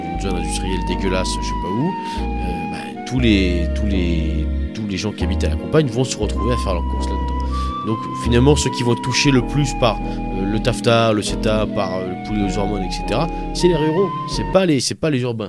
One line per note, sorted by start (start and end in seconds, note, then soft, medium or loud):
0.00 0.25 D#3 medium
0.00 0.29 G3 loud
0.00 0.25 C#4 medium
0.00 0.28 C#4 medium
0.00 0.28 D#4 medium
0.00 0.29 F4 medium
0.00 0.25 G4 medium
0.00 0.28 A#4 loud
0.00 0.22 C5 loud
0.00 0.31 G5 loud
0.14 0.26 G1 medium
0.25 1.62 G#1 loud
0.25 3.27 F#3 medium
0.25 0.82 G#3 medium
0.25 0.83 B3 medium
0.25 0.83 D#4 medium
0.25 0.84 F#4 medium
0.25 3.27 G#4 medium
0.25 0.69 G#5 loud
0.30 0.85 A#4 medium
0.67 1.06 A#5 loud
0.88 2.07 G#3 medium
0.88 2.08 B3 medium
0.88 2.09 D#4 medium
0.92 2.10 A#3 medium
0.92 2.10 F#4 medium
1.05 1.82 B5 loud
1.81 2.21 A#5 loud
2.15 2.52 A#1 loud
2.15 3.23 G#3 medium
2.15 2.25 A#3 medium
2.15 3.24 D#4 medium
2.19 3.27 B3 medium
2.19 3.25 F#4 medium
2.19 3.25 A#4 medium
2.19 2.94 G#5 loud
2.95 3.21 F#5 medium
3.18 3.30 C2 medium
3.18 4.32 D#5 medium
3.29 4.65 C#2 loud
3.29 6.31 D#3 medium
3.29 3.86 G#3 medium
3.29 3.86 B3 medium
3.29 3.87 D#4 medium
3.29 6.31 F4 medium
3.29 6.31 A#4 medium
3.33 3.88 F4 medium
3.33 3.88 A#4 medium
3.92 5.11 G#3 medium
3.92 5.12 B3 medium
3.92 5.13 D#4 medium
3.96 5.13 F4 medium
3.96 5.14 C#5 medium
5.19 5.56 D#2 medium
5.19 6.27 G#3 medium
5.19 6.27 B3 medium
5.19 6.28 D#4 medium
5.19 5.56 G#5 medium
5.23 5.59 F4 medium
5.23 5.59 C#5 medium
5.60 5.95 F4 medium
5.60 5.95 A#4 medium
5.60 5.97 C#5 medium
5.98 6.21 G#4 medium
5.98 6.21 C#5 medium
6.22 6.34 B1 medium
6.22 6.58 A#4 medium
6.22 6.58 D#5 medium
6.33 7.69 C2 medium
6.33 9.35 C3 medium
6.33 6.90 G3 medium
6.33 6.91 C4 medium
6.33 6.91 D4 medium
6.33 9.35 E4 medium
6.33 6.76 C6 loud
6.37 6.93 B3 medium
6.37 6.92 E4 medium
6.74 7.49 B5 loud
6.96 8.15 G3 medium
6.96 8.16 C4 medium
6.96 8.17 D4 medium
6.96 8.17 E4 medium
7.01 7.04 A#4 medium
7.08 8.21 B4 medium
7.51 7.90 D6 loud
7.89 8.27 C6 medium
8.23 8.60 D2 loud
8.23 9.30 G3 medium
8.23 9.31 C4 medium
8.23 9.32 D4 medium
8.23 9.32 E4 medium
8.23 9.37 B5 loud
8.29 9.33 A4 medium
9.25 9.37 D#1 medium
9.35 10.73 E1 loud
9.35 12.39 B2 medium
9.35 9.94 G#3 medium
9.35 12.39 G#3 medium
9.35 9.94 B3 medium
9.35 12.39 D4 medium
9.35 9.42 G5 medium
9.40 9.95 D4 medium
9.40 9.96 E4 medium
9.40 9.96 A#4 medium
9.40 10.15 G#5 loud
10.00 10.05 F#3 medium
10.00 11.20 B3 medium
10.00 11.20 D4 medium
10.00 11.21 E4 medium
10.05 11.22 G#3 medium
10.05 11.22 B4 medium
10.17 10.87 G#5 medium
11.26 11.64 F#1 loud
11.26 12.34 G#3 medium
11.26 12.35 B3 medium
11.26 12.35 D4 medium
11.31 12.36 E4 medium
11.31 12.37 A#4 loud
11.69 12.08 E5 medium
12.06 12.84 F#5 medium
12.30 12.41 D1 medium
12.41 13.77 D#1 loud
12.41 14.54 C#3 medium
12.41 14.54 D#3 medium
12.41 12.99 F3 medium
12.41 12.97 F#3 medium
12.41 12.98 C#4 medium
12.41 14.54 D#4 medium
12.41 12.99 D#4 medium
12.46 13.00 A#4 medium
12.83 13.57 G#5 loud
13.03 14.23 F#3 medium
13.03 14.23 C#4 medium
13.03 14.24 D#4 medium
13.07 14.25 F4 medium
13.07 13.11 G#4 medium
13.15 14.29 A#4 medium
13.59 13.99 A#5 medium
13.97 14.36 C6 loud
14.30 14.54 F1 loud
14.30 14.54 F#3 medium
14.30 14.54 C#4 medium
14.30 14.54 D#4 medium
14.30 14.54 F4 medium
14.35 14.54 A#4 medium
14.35 14.54 A#5 loud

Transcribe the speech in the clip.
une zone industrielle dégueulasse, je sais pas où, euh, bah, tous les tous les tous les gens qui habitent à la campagne vont se retrouver à faire leurs courses là-dedans. Donc finalement, ceux qui vont être touchés le plus par euh, le taffeta, le CETA, par euh, le poulet aux hormones, etc., c'est les ruraux. C'est pas les, c'est pas les urbains.